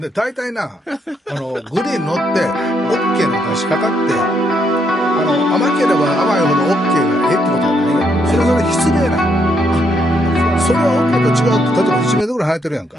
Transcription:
1.76 G3 B3 E4 G4 B4
2.16 E4
2.55 G4
2.94 F#4
3.33 G4
3.72 G4
4.11 F#4
4.50 E4
4.89 F#3 D4 F#4 A4
5.28 D4
5.67 F#4
6.06 E4
6.45 F#4
6.85 F#4
7.24 E4
7.62 D4
8.01 E2 E3 G3 B3 E4 G4
8.40 E4
8.79 E2 G4
9.18 E2 F#4
9.57 E2 G4
9.96 E2 G4
10.35 E2 F#4
10.73 A2 E4
11.12 B2 D3 A3 F#4
11.52 D4
11.91 B2 F#4

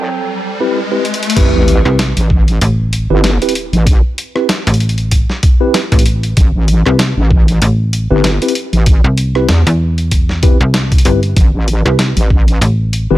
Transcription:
Already playing: C4 A4 G5, riser
0.60 C4 E4 G4 B4
0.92 C4 E4 G4 B4
1.05 closed hi-hat
1.14 closed hi-hat
1.23 closed hi-hat
1.30 closed hi-hat
1.36 A1 C4 E4 G4 B4, kick, closed hi-hat, crash, sub drop
1.54 A1
1.68 closed hi-hat
1.85 C2 C4 E4 G4 B4, cross-stick
1.99 snare, closed hi-hat
2.16 A1, closed hi-hat
2.30 kick
2.48 closed hi-hat
2.61 A1, closed hi-hat
2.93 closed hi-hat
3.10 G1 C4 E4 G4 B4
3.24 snare, closed hi-hat
3.42 C4 E4 G4 B4, closed hi-hat
3.49 closed hi-hat
3.55 closed hi-hat
3.72 A1, closed hi-hat
3.87 kick, closed hi-hat
4.18 closed hi-hat
4.36 C4 E4 G4 B4, cross-stick
4.49 snare, closed hi-hat
4.67 A1, closed hi-hat
4.74 closed hi-hat
4.80 closed hi-hat
4.89 closed hi-hat
4.98 closed hi-hat
5.11 kick, closed hi-hat
5.30 snare
5.43 kick, closed hi-hat
5.61 C4 E4 G4 B4
5.74 snare, closed hi-hat
5.92 A1 C4 E4 G4 B4, kick, closed hi-hat
5.99 closed hi-hat
6.06 closed hi-hat
6.23 closed hi-hat
6.37 A1, kick, closed hi-hat
6.55 A1
6.68 closed hi-hat
6.86 C2 C4 E4 G4 B4, cross-stick
6.99 snare, closed hi-hat
7.17 A1
7.31 kick
7.48 closed hi-hat
7.62 A1, closed hi-hat
7.93 closed hi-hat
8.11 G1 C4 E4 G4 B4
8.24 snare, closed hi-hat
8.42 C4 E4 G4 B4, closed hi-hat
8.48 closed hi-hat
8.55 closed hi-hat
8.73 A1, closed hi-hat
8.86 kick, closed hi-hat
9.04 C2
9.18 closed hi-hat
9.35 C4 E4 G4 B4, cross-stick
9.49 E2, snare, closed hi-hat
9.67 E2, closed hi-hat
9.98 closed hi-hat
10.11 kick, closed hi-hat
10.29 snare
10.43 C4 E4 G4 B4, kick, closed hi-hat
10.61 C2
10.74 snare, closed hi-hat
10.92 kick, closed hi-hat
10.98 closed hi-hat
11.05 G1 C4 E4 G4 B4, closed hi-hat
11.23 closed hi-hat
11.36 A1, kick, closed hi-hat
11.54 A1
11.68 closed hi-hat
11.85 C2 C4 E4 G4 B4, cross-stick
11.99 snare, closed hi-hat
12.16 A1, closed hi-hat
12.30 kick
12.48 closed hi-hat
12.61 A1, closed hi-hat
12.93 closed hi-hat
13.11 G1 C4 E4 G4 B4

